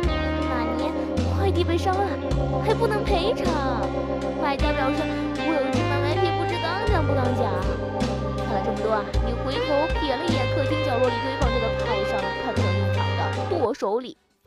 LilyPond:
<<
  \new Staff \with { instrumentName = "Overdriven electric guitar" } { \time 12/8 \key bes \mixolydian \tempo 4. = 53 ees'2. r2. | d'4 c'8 f'8 g'8 bes'2 r4. | r8 c''8 bes'8 c''8 c''8 bes'8 c''8 c''8 bes'8 c''8 bes'8 r8 | }
  \new Staff \with { instrumentName = "Tonewheel organ" } { \time 12/8 \key bes \mixolydian <g c' des' f'>1. | <aes c' d' g'>1. | <c' d' g' aes'>1. | }
  \new Staff \with { instrumentName = "Fingered electric bass" } { \clef bass \time 12/8 \key bes \mixolydian ees,4. f,4. des,4. c,4. | bes,,4. aes,,4. g,,4. c,4. | bes,,4. aes,,4. c,4. g,4. | }
  \new DrumStaff \with { instrumentName = "Drums" } \drummode { \time 12/8 <bd cymr>8 cymr8 cymr8 <cymr sn>8 cymr8 cymr8 <bd cymr>8 cymr8 <bd cymr sn>8 <cymr sn>8 cymr8 cymr8 | <bd cymr>8 cymr8 cymr8 <cymr sn>8 cymr8 cymr8 <bd cymr>8 cymr8 <bd cymr sn>8 <cymr sn>8 cymr8 cymr8 | <bd cymr>8 cymr8 <bd cymr>8 <cymr sn>8 cymr8 cymr8 <bd cymr>8 cymr8 cymr8 <cymr sn>8 cymr8 <cymr sn>8 | }
>>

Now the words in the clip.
：“纳尼？快递被烧了，还不能赔偿？”买家表示：“我有一句买卖屁，不知当讲不当讲。”看了这么多啊，你回头瞥了一眼客厅角落里堆放着的派上派不上用场的剁手礼，